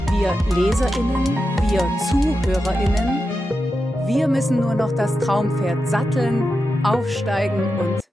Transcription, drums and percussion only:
0.08 kick loud
0.08 closed hi-hat medium
0.40 kick loud
0.51 closed hi-hat medium
0.72 kick loud
0.72 cross-stick loud
0.72 closed hi-hat medium
0.78 closed hi-hat medium
0.83 closed hi-hat medium
0.88 closed hi-hat soft
0.94 clap loud
0.94 closed hi-hat medium
1.26 closed hi-hat medium
1.58 kick medium
1.58 cross-stick loud
1.69 closed hi-hat medium
1.79 closed hi-hat medium
2.11 kick loud
2.22 closed hi-hat medium
2.44 kick loud
2.44 cross-stick loud
2.44 closed hi-hat medium
2.54 closed hi-hat medium
2.65 closed hi-hat medium
2.86 kick loud
2.97 closed hi-hat medium

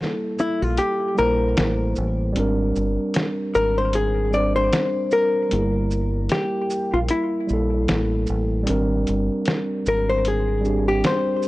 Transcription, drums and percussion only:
0.01 snare loud
0.39 shaker soft
0.77 closed hi-hat medium
1.18 shaker soft
1.57 snare loud
1.57 closed hi-hat medium
1.96 shaker soft
2.36 closed hi-hat medium
2.76 shaker soft
3.14 snare medium
3.14 closed hi-hat medium
3.55 shaker soft
3.93 closed hi-hat medium
4.33 shaker soft
4.73 snare loud
4.73 closed hi-hat medium
5.11 shaker soft
5.51 closed hi-hat medium
5.91 shaker soft
6.29 snare medium
6.29 closed hi-hat medium
6.70 shaker medium
7.08 closed hi-hat medium
7.49 shaker soft
7.88 snare loud
7.88 closed hi-hat medium
8.27 shaker soft
8.67 closed hi-hat medium
9.07 closed hi-hat soft
9.07 shaker soft
9.45 snare medium
9.45 closed hi-hat medium
9.86 shaker medium
10.25 closed hi-hat medium
10.65 shaker soft
11.04 snare medium
11.04 closed hi-hat medium
11.42 shaker soft

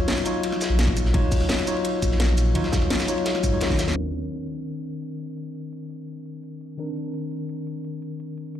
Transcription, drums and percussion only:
0.08 snare loud
0.08 closed hi-hat medium
0.08 ride medium
0.25 closed hi-hat medium
0.25 ride medium
0.25 shaker medium
0.43 closed hi-hat medium
0.43 ride medium
0.52 snare soft
0.61 snare loud
0.61 closed hi-hat medium
0.61 ride medium
0.61 shaker medium
0.79 snare loud
0.79 closed hi-hat medium
0.79 ride medium
0.88 kick medium
0.88 snare soft
0.97 closed hi-hat medium
0.97 ride medium
0.97 shaker medium
1.05 snare soft
1.14 kick loud
1.14 closed hi-hat medium
1.14 ride loud
1.32 kick loud
1.32 closed hi-hat medium
1.32 open hi-hat medium
1.32 shaker medium
1.41 snare soft
1.49 snare loud
1.49 closed hi-hat medium
1.49 ride loud
1.58 ride soft
1.67 closed hi-hat medium
1.67 ride medium
1.67 shaker medium
1.77 ride soft
1.84 closed hi-hat loud
1.84 ride medium
2.02 kick medium
2.02 closed hi-hat medium
2.02 ride medium
2.02 shaker medium
2.11 snare soft
2.20 snare loud
2.20 closed hi-hat medium
2.20 ride medium
2.29 snare soft
2.29 ride soft
2.38 closed hi-hat medium
2.38 ride medium
2.38 shaker medium
2.55 closed hi-hat loud
2.55 ride medium
2.64 snare soft
2.73 kick loud
2.73 snare loud
2.73 closed hi-hat medium
2.73 ride medium
2.73 shaker medium
2.82 snare soft
2.82 ride soft
2.90 snare loud
2.90 closed hi-hat loud
2.90 ride medium
2.99 snare loud
2.99 ride medium
2.99 shaker soft
3.08 closed hi-hat medium
3.08 ride soft
3.08 shaker medium
3.18 ride medium
3.26 snare loud
3.26 closed hi-hat loud
3.26 ride medium
3.35 snare soft
3.35 ride soft
3.43 kick medium
3.43 closed hi-hat medium
3.43 ride medium
3.43 shaker medium
3.60 snare medium
3.60 snare loud
3.60 closed hi-hat medium
3.60 ride medium
3.70 kick medium
3.70 snare medium
3.79 snare loud
3.79 closed hi-hat medium
3.79 ride medium
3.79 shaker medium
3.88 snare medium
4.32 closed hi-hat medium
4.49 closed hi-hat medium
4.67 closed hi-hat medium
4.85 closed hi-hat medium
5.02 closed hi-hat medium
5.20 closed hi-hat medium
5.37 closed hi-hat medium
5.55 closed hi-hat medium
5.73 closed hi-hat medium
5.90 closed hi-hat medium
6.08 closed hi-hat medium
6.26 closed hi-hat medium
6.43 closed hi-hat medium
6.61 closed hi-hat medium
6.79 closed hi-hat medium
6.96 closed hi-hat medium
7.14 closed hi-hat medium
7.32 closed hi-hat medium
7.49 closed hi-hat medium
7.67 closed hi-hat medium
7.85 closed hi-hat medium
8.02 closed hi-hat medium
8.20 closed hi-hat medium
8.38 closed hi-hat medium
8.55 closed hi-hat medium

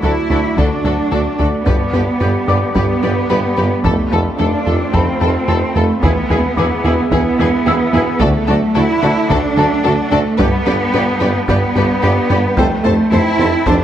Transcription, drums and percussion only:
0.57 taiko medium
1.66 taiko medium
2.75 taiko medium
3.85 taiko medium
4.94 taiko medium
6.03 taiko medium
7.12 taiko medium
8.20 taiko medium
9.30 taiko medium
10.39 taiko medium
11.48 taiko medium
12.57 taiko medium
13.66 taiko medium

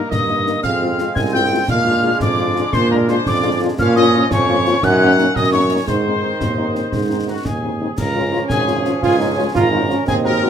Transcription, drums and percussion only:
0.12 concert bass drum medium
0.12 snare medium
0.47 snare medium
0.64 concert bass drum medium
0.64 snare medium
0.99 snare medium
1.16 concert bass drum medium
1.16 snare medium
1.68 concert bass drum medium
1.68 snare medium
1.68 crash soft
2.20 concert bass drum loud
2.20 snare medium
2.56 snare medium
2.73 concert bass drum medium
2.73 snare medium
3.08 snare medium
3.26 concert bass drum medium
3.26 snare medium
3.79 concert bass drum medium
3.79 snare medium
3.79 crash soft
4.31 concert bass drum medium
4.31 snare loud
4.65 snare medium
4.83 concert bass drum medium
4.83 snare medium
5.19 snare medium
5.36 concert bass drum loud
5.36 snare medium
5.88 concert bass drum medium
5.88 snare medium
5.88 crash soft
6.41 concert bass drum medium
6.41 snare medium
6.75 snare medium
6.92 concert bass drum medium
6.92 snare medium
7.45 concert bass drum medium
7.45 snare medium
7.98 concert bass drum medium
7.98 snare medium
7.98 crash medium
8.50 concert bass drum medium
8.50 snare medium
8.68 snare medium
8.85 snare medium
9.03 concert bass drum medium
9.03 snare medium
9.55 concert bass drum medium
9.55 snare medium
9.90 snare soft
10.08 concert bass drum medium
10.08 snare medium
10.08 crash soft

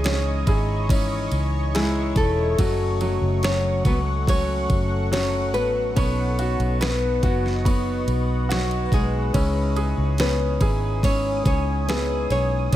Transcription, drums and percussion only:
0.04 snare loud
0.04 ride medium
0.47 kick medium
0.47 ride medium
0.89 kick medium
0.89 ride medium
1.32 ride medium
1.75 snare medium
1.75 ride medium
2.16 kick medium
2.16 ride medium
2.58 kick medium
2.58 ride medium
3.01 ride medium
3.43 snare loud
3.43 ride medium
3.85 kick medium
3.85 ride medium
4.27 kick medium
4.27 ride medium
4.70 kick medium
4.70 ride medium
5.13 snare loud
5.13 ride medium
5.54 ride medium
5.97 kick medium
5.97 ride medium
6.39 ride medium
6.60 ride soft
6.81 snare loud
6.81 ride medium
7.23 kick medium
7.23 ride medium
7.46 snare soft
7.65 kick medium
7.65 ride medium
8.08 ride medium
8.51 snare loud
8.51 ride medium
8.71 ride soft
8.92 kick medium
8.92 ride medium
9.34 kick medium
9.34 ride medium
9.76 ride medium
10.18 snare loud
10.18 ride medium
10.61 kick medium
10.61 ride medium
11.03 kick medium
11.03 ride medium
11.45 kick medium
11.45 ride medium
11.89 snare loud
11.89 ride medium
12.30 ride medium

